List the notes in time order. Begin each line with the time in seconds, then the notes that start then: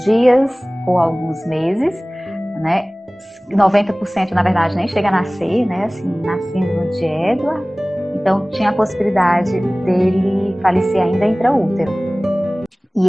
Already playing: B3 E4 G5
0.61 B2 F#5
1.01 A3 D#4
1.42 D#5
1.82 E3 E5
2.26 G3 E4
3.08 E5
3.50 G3 E4
3.90 C5
4.31 G2 B4
4.52 D4
4.71 G3
4.92 D3 A4
5.11 D4 G4
5.31 G3
5.48 A2 F#4
5.70 C4
5.88 D3
6.06 D4
6.24 C4 A4
6.44 D3
6.62 G2 B4
6.82 B3
7.02 D3
7.21 D4
7.39 B3 C5
7.59 D3
7.77 D5
7.97 B3
8.16 D3
8.34 D4
8.53 B3 C5
8.71 D3
8.89 E2 B4
9.09 B3
9.27 G3
9.46 B2 A4
9.63 B3 G4
9.82 G3
10.00 F#2 F#4
10.20 B3
10.39 A3
10.58 F#3
10.76 B3 A4
10.95 A3
11.13 E3 B4
11.33 B3
11.52 G3
11.70 G4
11.86 B3 C5
12.06 G3
12.24 D5
12.44 B3
12.62 G3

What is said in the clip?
dias ou alguns meses, né? 90% na verdade nem chega a nascer, né? Assim, na síndrome de Edward. Então tinha a possibilidade dele falecer ainda intraútero. E